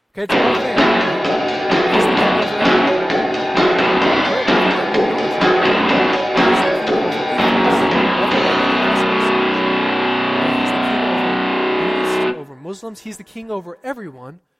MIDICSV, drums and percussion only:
0, 0, Header, 1, 2, 480
1, 0, Start_track
1, 0, Tempo, 462250
1, 326, Time_signature, 4, 2, 24, 8
1, 5127, Tempo, 485044
1, 7047, Tempo, 534283
1, 13705, End_track
2, 0, Start_track
2, 0, Title_t, "Drums"
2, 329, Note_on_c, 9, 51, 97
2, 333, Note_on_c, 9, 36, 106
2, 433, Note_off_c, 9, 51, 0
2, 437, Note_off_c, 9, 36, 0
2, 567, Note_on_c, 9, 51, 72
2, 671, Note_off_c, 9, 51, 0
2, 807, Note_on_c, 9, 51, 103
2, 814, Note_on_c, 9, 38, 119
2, 911, Note_off_c, 9, 51, 0
2, 917, Note_off_c, 9, 38, 0
2, 1047, Note_on_c, 9, 51, 73
2, 1151, Note_off_c, 9, 51, 0
2, 1294, Note_on_c, 9, 36, 106
2, 1301, Note_on_c, 9, 51, 102
2, 1398, Note_off_c, 9, 36, 0
2, 1405, Note_off_c, 9, 51, 0
2, 1539, Note_on_c, 9, 51, 77
2, 1643, Note_off_c, 9, 51, 0
2, 1776, Note_on_c, 9, 51, 103
2, 1782, Note_on_c, 9, 38, 121
2, 1880, Note_off_c, 9, 51, 0
2, 1886, Note_off_c, 9, 38, 0
2, 2013, Note_on_c, 9, 36, 106
2, 2015, Note_on_c, 9, 51, 71
2, 2117, Note_off_c, 9, 36, 0
2, 2119, Note_off_c, 9, 51, 0
2, 2256, Note_on_c, 9, 36, 108
2, 2264, Note_on_c, 9, 51, 103
2, 2360, Note_off_c, 9, 36, 0
2, 2367, Note_off_c, 9, 51, 0
2, 2512, Note_on_c, 9, 51, 78
2, 2616, Note_off_c, 9, 51, 0
2, 2750, Note_on_c, 9, 51, 97
2, 2756, Note_on_c, 9, 38, 116
2, 2854, Note_off_c, 9, 51, 0
2, 2860, Note_off_c, 9, 38, 0
2, 2981, Note_on_c, 9, 51, 72
2, 3085, Note_off_c, 9, 51, 0
2, 3219, Note_on_c, 9, 36, 105
2, 3224, Note_on_c, 9, 51, 96
2, 3323, Note_off_c, 9, 36, 0
2, 3328, Note_off_c, 9, 51, 0
2, 3467, Note_on_c, 9, 51, 75
2, 3571, Note_off_c, 9, 51, 0
2, 3702, Note_on_c, 9, 51, 94
2, 3708, Note_on_c, 9, 38, 123
2, 3806, Note_off_c, 9, 51, 0
2, 3812, Note_off_c, 9, 38, 0
2, 3931, Note_on_c, 9, 36, 100
2, 3934, Note_on_c, 9, 51, 73
2, 4035, Note_off_c, 9, 36, 0
2, 4038, Note_off_c, 9, 51, 0
2, 4172, Note_on_c, 9, 36, 106
2, 4173, Note_on_c, 9, 49, 96
2, 4276, Note_off_c, 9, 36, 0
2, 4277, Note_off_c, 9, 49, 0
2, 4413, Note_on_c, 9, 51, 74
2, 4517, Note_off_c, 9, 51, 0
2, 4649, Note_on_c, 9, 51, 105
2, 4656, Note_on_c, 9, 38, 116
2, 4753, Note_off_c, 9, 51, 0
2, 4759, Note_off_c, 9, 38, 0
2, 4887, Note_on_c, 9, 51, 73
2, 4991, Note_off_c, 9, 51, 0
2, 5132, Note_on_c, 9, 36, 104
2, 5133, Note_on_c, 9, 51, 111
2, 5231, Note_off_c, 9, 36, 0
2, 5232, Note_off_c, 9, 51, 0
2, 5370, Note_on_c, 9, 51, 77
2, 5469, Note_off_c, 9, 51, 0
2, 5594, Note_on_c, 9, 51, 101
2, 5600, Note_on_c, 9, 38, 114
2, 5693, Note_off_c, 9, 51, 0
2, 5699, Note_off_c, 9, 38, 0
2, 5836, Note_on_c, 9, 36, 100
2, 5836, Note_on_c, 9, 51, 80
2, 5935, Note_off_c, 9, 36, 0
2, 5935, Note_off_c, 9, 51, 0
2, 6070, Note_on_c, 9, 51, 102
2, 6071, Note_on_c, 9, 36, 104
2, 6169, Note_off_c, 9, 51, 0
2, 6170, Note_off_c, 9, 36, 0
2, 6307, Note_on_c, 9, 51, 78
2, 6406, Note_off_c, 9, 51, 0
2, 6544, Note_on_c, 9, 51, 104
2, 6550, Note_on_c, 9, 38, 116
2, 6643, Note_off_c, 9, 51, 0
2, 6649, Note_off_c, 9, 38, 0
2, 6790, Note_on_c, 9, 51, 69
2, 6889, Note_off_c, 9, 51, 0
2, 7037, Note_on_c, 9, 51, 106
2, 7046, Note_on_c, 9, 36, 105
2, 7127, Note_off_c, 9, 51, 0
2, 7136, Note_off_c, 9, 36, 0
2, 7263, Note_on_c, 9, 51, 72
2, 7353, Note_off_c, 9, 51, 0
2, 7501, Note_on_c, 9, 38, 64
2, 7591, Note_off_c, 9, 38, 0
2, 7736, Note_on_c, 9, 45, 92
2, 7826, Note_off_c, 9, 45, 0
2, 7854, Note_on_c, 9, 43, 87
2, 7944, Note_off_c, 9, 43, 0
2, 7967, Note_on_c, 9, 38, 84
2, 7978, Note_on_c, 9, 36, 101
2, 8057, Note_off_c, 9, 38, 0
2, 8068, Note_off_c, 9, 36, 0
2, 8331, Note_on_c, 9, 57, 87
2, 8340, Note_on_c, 9, 36, 106
2, 8421, Note_off_c, 9, 57, 0
2, 8430, Note_off_c, 9, 36, 0
2, 13705, End_track
0, 0, End_of_file